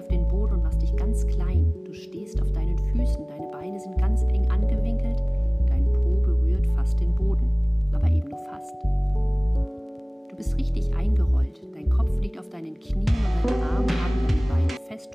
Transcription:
0.09 0.68 A1 medium
0.72 1.33 A1 medium
1.31 1.51 G1 medium
1.53 1.70 E2 medium
2.34 2.95 G1 medium
2.94 3.13 A1 loud
3.96 4.57 B1 medium
4.55 4.75 A1 medium
4.77 5.38 F#1 medium
5.36 5.56 A1 medium
5.59 5.75 B1 medium
5.76 6.54 B1 medium
6.58 7.16 A1 medium
7.20 7.81 A1 medium
7.80 7.99 G1 medium
8.02 8.18 E2 medium
8.84 9.44 G1 medium
9.43 9.62 A1 medium
10.46 11.06 F1 medium
11.05 11.24 C2 medium
11.27 11.43 C2 medium
11.86 12.05 C2 medium
12.08 12.24 F1 medium
12.89 13.05 F1 medium
13.07 13.66 A1 medium
13.07 kick loud
13.07 ride medium
13.44 14.77 B3 medium
13.44 14.77 C4 medium
13.44 ride medium
13.51 14.77 G4 medium
13.70 14.31 A1 medium
13.88 snare loud
13.88 ride medium
14.29 14.48 G1 medium
14.29 kick medium
14.29 ride medium
14.52 14.67 E2 medium
14.69 ride medium

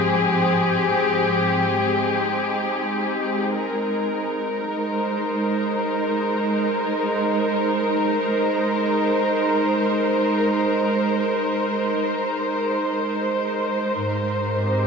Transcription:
0.00 1.79 G#2 medium
0.00 1.78 F3 medium
0.00 4.55 C4 medium
0.00 3.50 G4 medium
0.00 4.23 G#4 medium
1.77 13.97 G#3 medium
2.08 14.87 D#4 medium
3.56 14.87 A#4 medium
4.78 14.87 C5 medium
14.00 14.87 G#2 medium
14.56 14.87 C4 medium
14.56 14.87 G4 medium

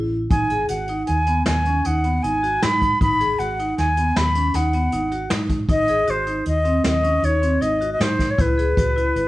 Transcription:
0.00 0.26 A1 medium
0.00 0.18 E4 medium
0.31 0.64 G#1 medium
0.31 0.44 D#4 medium
0.31 0.67 G#5 medium
0.31 kick medium
0.31 closed hi-hat medium
0.50 0.63 G#4 medium
0.50 closed hi-hat medium
0.68 1.03 G#1 medium
0.68 0.82 F#4 medium
0.68 1.05 F#5 medium
0.68 closed hi-hat medium
0.87 1.15 D#4 medium
0.87 closed hi-hat medium
1.07 1.42 D#2 medium
1.07 1.43 G#5 medium
1.07 closed hi-hat medium
1.26 1.53 B3 medium
1.26 closed hi-hat soft
1.46 1.80 D#2 medium
1.46 1.88 G#5 medium
1.46 snare medium
1.46 closed hi-hat medium
1.65 1.79 C#4 medium
1.65 closed hi-hat medium
1.84 2.19 D#2 medium
1.84 1.98 D#4 medium
1.84 2.24 F#5 medium
1.84 closed hi-hat medium
2.04 2.17 B3 medium
2.04 closed hi-hat medium
2.23 2.57 G#1 medium
2.23 2.36 D#4 medium
2.23 2.64 G#5 medium
2.23 closed hi-hat medium
2.43 2.56 F#4 medium
2.43 closed hi-hat soft
2.62 2.96 G#2 medium
2.62 2.88 D#4 medium
2.62 3.01 B5 medium
2.62 snare medium
2.62 closed hi-hat medium
2.82 kick medium
2.82 closed hi-hat soft
3.01 3.34 G#1 medium
3.01 3.13 D#4 medium
3.01 3.40 B5 loud
3.01 kick medium
3.01 closed hi-hat medium
3.20 3.33 G#4 medium
3.20 closed hi-hat medium
3.39 3.72 G#1 medium
3.39 3.53 F#4 medium
3.39 3.77 F#5 medium
3.39 closed hi-hat medium
3.59 3.84 D#4 medium
3.59 closed hi-hat soft
3.78 4.11 D#2 medium
3.78 4.18 G#5 medium
3.78 snare soft
3.78 closed hi-hat medium
3.97 4.23 B3 medium
3.97 closed hi-hat medium
4.16 4.49 D#2 medium
4.16 4.57 B5 medium
4.16 snare medium
4.16 closed hi-hat medium
4.35 4.48 C#4 medium
4.35 closed hi-hat medium
4.54 4.87 D#2 medium
4.54 4.67 D#4 medium
4.54 5.32 F#5 medium
4.54 snare soft
4.54 closed hi-hat medium
4.73 4.87 B3 medium
4.73 closed hi-hat medium
4.92 5.26 G#1 medium
4.92 5.05 D#4 medium
4.92 closed hi-hat medium
5.11 5.24 F#4 medium
5.11 closed hi-hat medium
5.30 5.64 G#2 medium
5.30 5.56 D#4 medium
5.30 snare medium
5.30 closed hi-hat medium
5.49 kick medium
5.49 closed hi-hat soft
5.68 6.02 G#1 medium
5.68 5.82 D#4 medium
5.68 6.12 D#5 loud
5.68 kick medium
5.68 closed hi-hat medium
5.88 6.02 G#4 medium
5.88 closed hi-hat medium
6.07 6.41 G#1 medium
6.07 6.20 F#4 medium
6.07 6.47 C5 medium
6.07 closed hi-hat medium
6.26 6.52 D#4 medium
6.26 closed hi-hat soft
6.45 6.79 D#2 medium
6.45 6.83 D#5 medium
6.45 closed hi-hat medium
6.65 6.90 C4 medium
6.65 closed hi-hat medium
6.84 7.18 D#2 medium
6.84 7.26 D#5 medium
6.84 snare medium
6.84 closed hi-hat medium
7.03 7.16 C#4 medium
7.03 closed hi-hat medium
7.22 7.56 D#2 medium
7.22 7.35 D#4 medium
7.22 7.63 C#5 medium
7.22 closed hi-hat medium
7.42 7.55 C4 medium
7.42 closed hi-hat medium
7.61 7.95 G#1 medium
7.61 7.74 D#4 medium
7.61 7.91 D#5 medium
7.61 closed hi-hat medium
7.81 7.94 F#4 medium
7.81 closed hi-hat medium
7.93 8.03 D#5 medium
7.99 8.33 G#2 medium
7.99 8.25 D#4 medium
7.99 8.32 C5 medium
7.99 snare loud
7.99 closed hi-hat medium
8.19 kick medium
8.19 snare soft
8.19 closed hi-hat medium
8.31 8.42 C#5 medium
8.38 8.72 C#2 medium
8.38 8.51 E4 medium
8.38 9.27 B4 medium
8.38 kick medium
8.38 closed hi-hat medium
8.58 8.70 G#4 medium
8.58 closed hi-hat medium
8.77 9.10 C#2 medium
8.77 8.90 F#4 medium
8.77 kick medium
8.77 closed hi-hat medium
8.96 9.21 E4 medium
8.96 closed hi-hat soft
9.16 9.27 G#1 medium
9.16 closed hi-hat medium

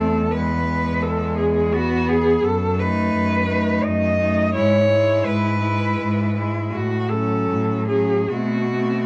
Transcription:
0.00 2.40 E2 soft
0.00 0.31 A3 soft
0.00 0.30 C4 soft
0.00 0.33 A4 medium
0.31 0.66 G#3 soft
0.31 1.69 B3 soft
0.31 1.04 B4 medium
0.68 1.74 G#3 soft
1.02 1.37 A4 medium
1.38 1.74 G#4 medium
1.72 2.42 B3 soft
1.72 2.44 B3 soft
1.72 2.10 F#4 medium
2.09 2.46 G#4 medium
2.44 3.06 F#2 medium
2.44 2.81 A4 medium
2.79 3.47 A3 soft
2.79 3.46 D#4 soft
2.79 3.85 B4 medium
3.14 3.75 F#2 soft
3.47 4.18 A3 soft
3.47 4.17 D#4 soft
3.83 4.47 F#2 soft
3.83 4.54 D#5 medium
4.19 4.54 A3 soft
4.19 4.53 D#4 soft
4.54 5.17 G#2 medium
4.54 4.90 G#3 soft
4.54 4.88 E4 soft
4.54 5.27 C#5 medium
4.89 5.61 G#3 soft
4.89 5.61 E4 soft
5.25 5.91 G#2 soft
5.25 6.36 B4 medium
5.62 6.36 G#3 soft
5.62 6.35 E4 soft
6.00 6.65 G#2 soft
6.37 6.73 G#3 soft
6.37 6.73 E4 soft
6.72 7.41 A2 soft
6.72 7.11 F#4 medium
7.10 7.88 F#3 soft
7.10 7.88 C#4 soft
7.10 7.88 A4 medium
7.50 8.20 A2 soft
7.88 8.30 F#3 soft
7.88 8.29 C#4 soft
7.88 8.31 G#4 soft
8.29 9.05 B2 soft
8.29 8.72 A3 soft
8.29 8.72 C4 soft
8.29 9.05 F#4 medium
8.73 9.05 A3 soft
8.73 9.05 C4 soft

